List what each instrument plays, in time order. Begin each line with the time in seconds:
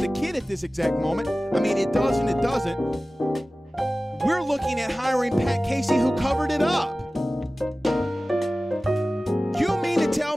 Already playing: upright bass G1
0.00 grand piano G3 B3 F4 G4
0.25 open hi-hat
0.40 upright bass C2, kick, open hi-hat
0.82 grand piano D3 A#3 C4 D#4 C5, closed hi-hat
1.12 grand piano D4 A#4
1.24 upright bass G1, grand piano G4 D5, kick, open hi-hat
1.51 grand piano D3 A#3 C4 D#4 F4 C5
1.67 grand piano G4 D5, cross-stick, closed hi-hat
1.81 upright bass A#1
1.95 upright bass B1, grand piano C#3 A#3 C4 G4 G#4 D#5
2.09 upright bass A#1, grand piano G#4 F5, kick, open hi-hat
2.38 grand piano G#4 F5
2.51 grand piano A#4 G5, closed hi-hat
2.78 grand piano D#3 B3 C#4 G4
2.93 upright bass D#2, kick, open hi-hat
3.20 grand piano D#3 B3 C#4 G4
3.35 cross-stick, closed hi-hat
3.74 upright bass G#1, grand piano F5, kick
3.78 grand piano C5 G5, open hi-hat
4.20 grand piano C5 G#5, closed hi-hat
4.47 open hi-hat
4.59 upright bass D#2, grand piano G5, kick, open hi-hat
4.63 grand piano C5 G#5
4.89 snare
5.04 grand piano C5 G5, cross-stick, closed hi-hat
5.31 upright bass G#2, grand piano D#3 G3 B3 F4, open hi-hat
5.46 upright bass G2, grand piano A#4 F5, kick, open hi-hat
5.88 grand piano D#3 G3 B3 F4 D#5 A#5, closed hi-hat
6.16 snare
6.31 upright bass D#2, grand piano A#4 G5, kick, open hi-hat
6.59 grand piano D#3 G3 B3 F4
6.73 grand piano A#4 G5, cross-stick, closed hi-hat
7.14 upright bass C2, grand piano D3 A#3 C4 D#4, kick, open hi-hat
7.42 kick
7.57 grand piano D#4 C5, closed hi-hat
7.85 grand piano D3 A#3 C4 D4 D#4 A#4, snare, ride
7.99 upright bass G2
8.29 grand piano F4 D5
8.42 cross-stick, closed hi-hat
8.71 grand piano D#4 C5
8.84 upright bass G#2, grand piano F#4 D#5, kick, open hi-hat
9.25 upright bass G#2, grand piano F#3 A#3 C4 G#4, closed hi-hat
9.55 grand piano G#4 F5
9.68 upright bass A2, grand piano A#4 G5, mid tom
9.83 snare
9.96 grand piano G3 A#3 C#4 A4, snare
10.09 upright bass D#2, snare